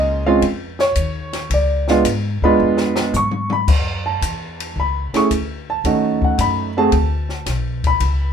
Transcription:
Already playing: C#2 G#3 A#3 C#4 F4 D#5
0.26 G#3 C4 C#4 F4 F5
0.42 F2, kick, ride
0.79 C#5, snare
0.96 D#2, kick, hi-hat pedal, ride
1.33 snare, ride
1.50 C#2 D5, kick, ride
1.88 G#3 B3 D4 F4 F5, snare
2.05 G#2, kick, hi-hat pedal, ride
2.42 G#3 B3 D4 F4 B5, muted upright bass stroke, kick
2.60 F2
2.77 snare
2.96 snare
3.13 G#2 C#6, hi-hat pedal, mid tom
3.31 mid tom
3.50 B5, mid tom
3.68 F#2, kick, crash
4.06 A5
4.21 E2, kick, hi-hat pedal, ride
4.60 ride
4.76 C#2 B5, kick
5.13 A3 C#4 E4 G#4 C#6, muted upright bass stroke, snare, ride
5.30 D2, kick, hi-hat pedal, ride
5.70 A5
5.84 D#2 A3 C#4 D#4 F#4, kick, ride
6.22 F#5, kick
6.38 F#2 B5, kick, hi-hat pedal, ride
6.77 A3 C4 F#4 G#4 A5
6.92 D2, kick, ride
7.29 snare
7.46 B1, kick, snare, hi-hat pedal, ride
7.84 B5, kick, ride
8.00 C#2, kick, ride

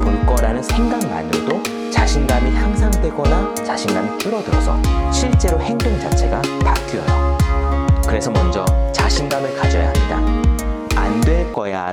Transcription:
Already playing: G#1 G#3 A#3 D#4 G#4
0.06 A#3
0.22 G#1
0.37 D#4, closed hi-hat
0.69 F#1 A#3 D#4 G#4, finger snap, snare
1.01 D#4, closed hi-hat
1.33 A#3 D#4 G#4, snare
1.50 cross-stick
1.65 A#3, finger snap, snare, closed hi-hat
1.97 G#1 A#3 D#4 G#4
2.29 G#1 G#3 A#3 D#4 G#4, closed hi-hat
2.61 A#3
2.78 G#1
2.93 D#4, closed hi-hat
3.25 F#1 A#3 D#4 G#4
3.57 D#4, closed hi-hat
3.88 A#3 D#4 G#4, snare
4.20 A#3, finger snap, snare, closed hi-hat
4.52 G#1 A#3 D#4 G#4
4.84 C#2 C#3 C#4 F4 G#4, kick, closed hi-hat
5.16 C#4
5.33 C#2, kick
5.48 F4, closed hi-hat
5.80 C2 C#4 F4 G#4, finger snap, snare
6.12 F4, kick, closed hi-hat
6.44 C#4 F4 G#4, snare
6.61 kick, cross-stick
6.76 C#4, finger snap, snare, closed hi-hat
7.07 C#2 C#4 F4 G#4
7.39 C#2 C#3 C#4 F4 G#4, kick, closed hi-hat
7.72 C#4
7.88 C#2, kick
8.03 F4, closed hi-hat
8.35 C2 C#4 F4 G#4
8.67 F4, kick, closed hi-hat
8.99 C#4 F4 G#4, kick, snare
9.16 cross-stick
9.31 C#4, finger snap, snare, closed hi-hat
9.63 C#2 C#4 F4 G#4
9.95 G#1 G#3 A#3 D#4 G#4, kick, closed hi-hat
10.27 A#3
10.44 G#1, kick
10.59 D#4, closed hi-hat
10.90 F#1 A#3 D#4 G#4, finger snap, snare
11.22 D#4, kick, closed hi-hat

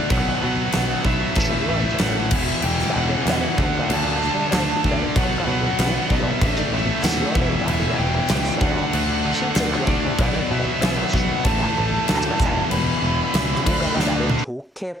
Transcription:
Already playing: D5
0.10 B1 B2 F#3 B3 F#5, kick, crash
0.42 B2 F#3 B3 F#5
0.72 B1 B2 F#3 B3, snare, crash
1.05 B1 B2 F#3 B3 E5, kick
1.35 A1 A2 E3 A3, kick, crash
1.67 A1 A2 E3 A3 E5
1.98 A1 A2 E3 A3 F#5, snare, crash
2.31 E1 E2 B2 E3, kick, crash
2.35 E5
2.62 E1 E2 B2 E3 G5, crash
2.79 snare
2.96 E1 E2 B2 E3 F#5
3.25 E2 B2 E3, snare, crash
3.58 D2 D3 A3 D4 F#5, kick
3.90 D2 D3 A3 D4 A5, crash
4.22 D3 A3 D4
4.52 D2 D3 A3 D4, snare, crash
4.84 D2 D3 A3 D4 D5, kick
5.16 B1 B2 F#3 B3 F#5, kick, crash
5.47 B2 F#3 B3 F#5
5.79 B1 B2 F#3 B3, snare, crash
6.09 B1 B2 F#3 B3 E5, kick
6.41 A1 A2 E3 A3, kick, crash
6.59 D5
6.72 A1 A2 E3 A3 E5
7.03 D#2 A2 E3 A3 F#5, snare, crash
7.35 E1 E2 B2 E3 E5, kick
7.65 E1 E2 E5, crash
7.69 B2 E3
7.97 E1 E2 B2 E3 G5
8.28 C#2 E2 B2 E3, snare, crash
8.60 D2 D3 A3 D4 F#5, kick
8.91 D2 D3 A3 D4 F#5, crash
9.24 D3 A3 D4
9.55 D2 D3 A3 D4, snare, crash
9.86 D2 D3 A3 D4 D5, kick
10.18 B1 B2 F#3 B3, kick, crash
10.50 B2 F#3 B3 E5
10.82 B1 B2 F#3 B3, snare, crash
11.13 B1 B2 F#3 B3 F#5, kick
11.44 A1 A2 E3 A3 A5, kick, crash
11.77 A1 A2 E3 A3
12.07 D2 A2 E3 A3, snare, crash
12.39 E1 E2 B2 E3, kick
12.71 E1 E2 B2 E3 B5, crash
13.02 E1 E2 B2 E3
13.34 C#2 E2 B2 E3, snare, crash
13.66 D2 D3 A3 D4, kick, crash
13.96 D2 D3 A3, snare
14.00 D4
14.30 D3 A3 D4, high tom

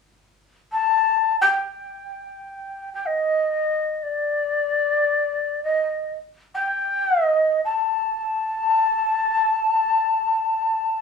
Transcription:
0.72 A5
1.41 G5
2.93 G5
3.06 D#5
4.03 D5
5.63 D#5
6.54 G5
7.25 D#5
7.64 A5

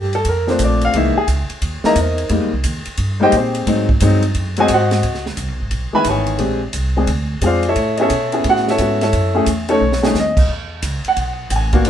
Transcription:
Already playing: G2 G4
0.13 A4, ride
0.25 F2, kick, ride
0.29 A#4
0.47 F3 A3 C4 D4 C5, snare
0.59 A#1, kick, hi-hat pedal, ride
0.64 D5
0.81 F5, ride
0.94 C2 E3 G#3 A#3 D#4 E5, kick, ride
1.18 G#4
1.28 C#2, kick, hi-hat pedal, ride
1.50 muted upright bass stroke, ride
1.62 D#2, kick, ride
1.84 E3 G#3 A#3 D#4 A#4 D#5 E5 A#5, muted upright bass stroke, snare
1.95 E2, kick, hi-hat pedal, ride
2.01 D#4 A#4 C5
2.18 ride
2.29 F2 G3 G#3 A#3 D#4, kick, ride
2.41 D#2
2.53 C2
2.64 D#2, kick, hi-hat pedal, ride
2.86 muted upright bass stroke, ride
2.97 G2, kick, ride
3.20 G3 G#3 A#3 D#4 G4 C5 D#5 G5
3.32 A#2, kick, hi-hat pedal, ride
3.36 C4 G4 C5
3.55 ride
3.67 G#2 F#3 G#3 C4 D#4, kick, ride
3.89 kick
4.00 G2 F#3 G#3 C4 D#4, kick, hi-hat pedal, ride
4.22 ride
4.35 F#2, kick, ride
4.57 F#3 G#3 C4 F#4 G#5, ride
4.61 G#4 C5 D#5
4.68 G#2, kick, hi-hat pedal, ride
4.73 F#4 C5 D#5 F#5
4.91 snare, ride
5.03 C#2, kick, ride
5.14 snare
5.26 snare
5.37 C2, kick, hi-hat pedal, ride
5.48 B1
5.60 G#1
5.71 B1, kick, ride
5.93 D#3 E3 G#3 B3 B4 E5 G#5 B5, muted upright bass stroke
6.04 G#1, kick, hi-hat pedal, ride
6.09 G#4 C#5 E5 G#5
6.27 ride
6.38 A#1 G#3 C4 D4 G4, kick, ride
6.73 C2, kick, hi-hat pedal, ride
6.96 G#3 C4 D4 G#4
7.07 D2, kick, ride
7.41 F2 G#3 C4 D4 G#4, kick, hi-hat pedal, ride
7.46 F4 C5 D5 F5
7.63 ride
7.68 E4 A4 C#5 E5
7.76 A2, kick, ride
7.97 B3 C#4 E4 G#4, ride
8.02 A4 C#5 E5
8.10 B2, kick, hi-hat pedal, ride
8.32 B3 C#4 E4 G#4, ride
8.44 A2, kick, ride
8.49 F#4 F#5
8.56 snare
8.68 E4 A4 C#5 E5, snare
8.78 G#2 B3 C#4 E4 F#4, kick, hi-hat pedal, ride
9.01 E4 A4 C#5 E5, snare, ride
9.13 F#2, kick, ride
9.34 A3 C#4 E4 G#4
9.46 E2, kick, hi-hat pedal, ride
9.69 A3 C#4 D#4 A4 C#5, ride
9.81 B1
9.92 snare
10.03 A3 C#4 D#4 G#4, snare
10.14 D#2, snare, hi-hat pedal
10.19 D#5
10.37 kick, crash
10.49 E2, kick
10.82 C#2, kick, hi-hat pedal, ride
11.04 F#5, muted upright bass stroke, ride
11.17 B1, kick, ride
11.50 A1 G5, kick, hi-hat pedal, ride
11.56 G#5
11.73 A#3 B3 D4 F#4, kick, ride
11.85 G#1 B3 C4 D#4, ride

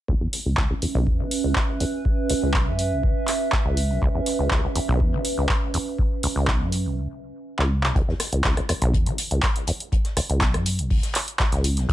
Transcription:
0.08 C#2 C#4, kick
0.21 E2
0.33 E5, open hi-hat
0.46 C#2
0.53 B4
0.57 C#2, kick, clap
0.70 C#2
0.82 E2, open hi-hat
0.95 B1
1.07 E2, kick
1.20 E3
1.31 open hi-hat
1.44 C#2
1.55 kick, clap
1.80 E2, open hi-hat
2.05 kick
2.30 C#2, open hi-hat
2.42 C#2
2.54 B1, kick, clap
2.67 F#2
2.79 open hi-hat
2.92 B1
3.03 C#2, kick
3.28 clap, open hi-hat
3.52 kick, clap
3.65 C#2
3.77 open hi-hat
3.90 B1
4.02 C#2, kick
4.15 E2
4.26 open hi-hat
4.39 C#2
4.51 C#2, kick, clap
4.64 C#2
4.75 E2, open hi-hat
4.88 B1
5.00 E2, kick
5.13 E3
5.25 open hi-hat
5.38 C#2
5.49 kick, clap
5.74 E2, open hi-hat
5.99 kick
6.23 C#2, open hi-hat
6.36 C#2
6.47 B1, kick, clap
6.61 F#2
6.72 open hi-hat
6.85 B1
6.97 C#2
7.59 C#2, clap
7.83 B1, clap
7.95 C#2, kick, closed hi-hat
8.08 E2, snare
8.20 cross-stick, snare, closed hi-hat, open hi-hat
8.33 C#2, closed hi-hat
8.44 C#2, kick, snare, clap, closed hi-hat
8.57 C#2, cross-stick, closed hi-hat
8.69 E2, cross-stick, closed hi-hat, open hi-hat
8.82 B1, closed hi-hat
8.94 E2, kick, closed hi-hat
9.06 E3, closed hi-hat
9.18 closed hi-hat, open hi-hat
9.31 C#2, closed hi-hat
9.43 kick, snare, clap, closed hi-hat
9.56 closed hi-hat
9.67 E2, closed hi-hat, open hi-hat
9.80 closed hi-hat
9.92 kick, closed hi-hat
10.05 snare, closed hi-hat
10.17 C#2, cross-stick, closed hi-hat, open hi-hat
10.29 C#2, closed hi-hat
10.41 B1, kick, snare, clap, closed hi-hat
10.54 F#2, cross-stick, closed hi-hat
10.66 closed hi-hat, open hi-hat
10.79 B1, closed hi-hat
10.90 C#2, kick, open hi-hat
11.03 snare, closed hi-hat
11.15 clap, closed hi-hat, open hi-hat
11.28 closed hi-hat
11.39 kick, snare, clap, closed hi-hat
11.52 C#2, snare, closed hi-hat
11.64 closed hi-hat, open hi-hat
11.77 B1, snare, closed hi-hat
11.89 C#2, kick

